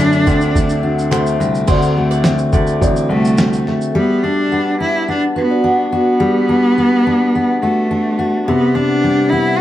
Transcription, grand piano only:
0.00 0.21 F#2 medium
0.27 1.08 D2 medium
1.11 1.34 D2 loud
1.40 1.63 C2 medium
1.68 2.36 D2 loud
2.53 2.81 D2 medium
2.81 3.05 A1 medium
3.09 3.56 C2 medium

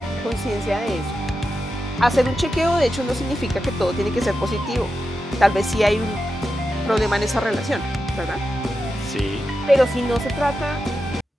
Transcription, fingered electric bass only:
0.00 0.17 F1 loud
0.32 0.72 G1 loud
0.88 1.08 D2 medium
1.15 1.35 G1 loud
1.43 1.63 G1 loud
1.71 1.91 G1 medium
1.98 2.39 F1 loud
2.53 2.94 F1 medium
3.08 3.29 C2 loud
3.37 3.57 F1 loud
3.64 3.84 F1 loud
3.92 4.13 F1 medium
4.20 4.60 D2 loud
4.75 5.16 F1 loud
5.31 5.51 C2 medium
5.59 5.79 F1 loud
5.86 6.06 F1 loud
6.13 6.34 F1 medium
6.41 6.82 D2 loud
6.97 7.38 C2 loud
7.53 7.73 G2 medium
7.80 8.00 C2 loud
8.08 8.28 C2 loud
8.35 8.56 C2 medium
8.64 9.04 A1 loud
9.19 9.59 G1 loud
9.75 9.94 D2 medium
10.02 10.22 G1 loud
10.30 10.50 G1 loud
10.57 10.77 G1 medium
10.85 11.21 F1 loud

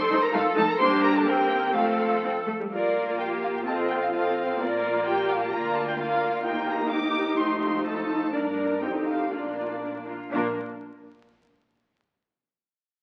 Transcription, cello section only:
0.00 0.32 A4 loud
0.33 0.79 A4 medium
0.80 1.27 G4 medium
1.27 1.75 A#4 medium
1.75 2.46 A4 medium
2.72 3.16 A#4 medium
3.20 3.65 G4 medium
3.67 4.59 F4 medium
4.60 5.05 A#4 medium
5.07 5.51 G4 medium
5.53 6.93 F4 medium
6.92 7.86 G4 medium
7.86 8.32 A4 medium
8.34 8.81 A#4 medium
8.82 9.32 G4 soft
9.32 9.77 F4 soft
9.81 10.05 D4 soft
10.08 10.32 F4 soft
10.32 10.60 A#2 medium

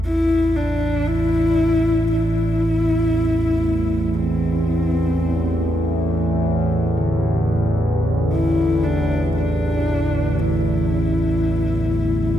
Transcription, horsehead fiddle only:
0.05 0.58 E4 loud
0.56 1.09 D4 medium
1.08 2.11 E4 loud
2.11 4.19 E4 medium
4.18 6.25 C4 medium
8.32 8.85 E4 loud
8.84 9.35 D4 medium
9.36 10.41 D4 medium
10.39 12.39 E4 medium

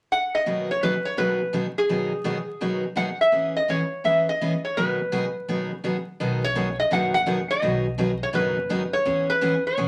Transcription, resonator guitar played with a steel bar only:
0.12 0.33 F#5 medium
0.35 0.68 D#5 medium
0.71 0.82 C#5 medium
0.83 1.06 B4 medium
1.05 1.18 C#5 medium
1.18 1.54 B4 medium
1.78 2.81 G#4 medium
2.97 3.21 F#5 medium
3.21 3.54 E5 loud
3.56 3.68 D#5 medium
3.70 4.03 C#5 medium
4.05 4.29 E5 medium
4.29 4.64 D#5 medium
4.65 4.77 C#5 medium
4.77 5.80 B4 medium
6.44 6.79 C#5 loud
6.80 6.91 D#5 medium
6.93 7.13 F#5 loud
7.14 7.48 F#5 loud
7.51 8.23 D#5 loud
8.23 8.28 C#5 medium
8.35 8.96 B4 medium
8.93 9.30 C#5 medium
9.30 9.63 B4 loud
9.67 9.88 C#5 medium

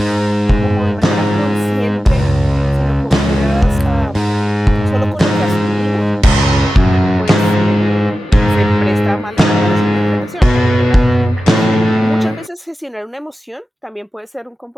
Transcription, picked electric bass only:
0.00 0.90 G#2 medium
1.03 1.94 G#2 medium
2.06 2.98 C#2 loud
3.11 4.03 C#2 medium
4.15 5.07 G#2 medium
5.20 6.12 G#2 medium
6.24 6.63 C#2 loud
6.76 7.15 F#2 medium
7.29 8.07 G#2 medium
8.33 9.10 G#2 loud
9.38 10.16 G#2 medium
10.42 11.20 B2 loud
11.47 12.24 A2 medium

